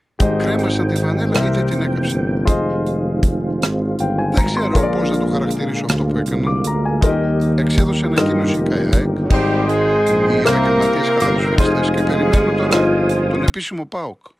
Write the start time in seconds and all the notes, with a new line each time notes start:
0.19 G#1 G#2 D#3 G#3 C4 G4 G#4 C5 D#5 G5, kick, closed hi-hat
0.59 closed hi-hat
0.96 closed hi-hat
1.33 C2 C3 E3 A#3 C4 G4 A#4 C5, cross-stick, closed hi-hat
1.37 E5
1.71 F1, closed hi-hat
2.09 G1, closed hi-hat
2.45 F1 D#3 G#3 C4 F4 G#4 C5 D#5, kick, closed hi-hat
2.86 closed hi-hat
3.23 kick, closed hi-hat
3.62 G#1, cross-stick, closed hi-hat
3.99 G1 F5 G5, closed hi-hat
4.18 G#5
4.37 G#1 A#5, kick, closed hi-hat
4.57 C6
4.73 A#1 A#2 D3 G#3 A#3 F4 G#4 A#4 C#5, kick, closed hi-hat
4.83 D5
5.14 closed hi-hat
5.51 closed hi-hat
5.88 D2, cross-stick, closed hi-hat
6.26 C2, closed hi-hat
6.47 D6
6.64 D2 A#5, closed hi-hat
6.85 G#5
7.01 D#2 D#3 G3 A#3 D#4 F4 G4 A#4, kick, closed hi-hat
7.05 G4 D#5
7.41 closed hi-hat
7.78 kick, closed hi-hat
8.16 G2 D#4 F4 A#4 D#5, cross-stick, closed hi-hat
8.24 G4
8.54 F1, closed hi-hat
8.93 G1, kick, closed hi-hat
9.25 F#3
9.30 G#1 G#2 G3 C4 D#4 G4 C5 D#5 G5 C6, kick, crash
9.34 C5
9.67 G#3 C4 D#4 G#4, closed hi-hat
10.06 A#1, closed hi-hat
10.43 C2 C3 A#3 E4 G4 A#4 E5 G5, cross-stick, closed hi-hat
10.47 C5
10.82 closed hi-hat
11.20 G1 A#3, closed hi-hat
11.56 F1 C4 D#4 F4 G4 G#4 C5 F5 G#5 D#6, kick, closed hi-hat
11.60 G#3 C5
11.65 G#4
11.98 closed hi-hat
12.33 G1, kick, closed hi-hat
12.70 F3 G#3 C4 D#4 F4 G#4 D#5, cross-stick, closed hi-hat
13.09 closed hi-hat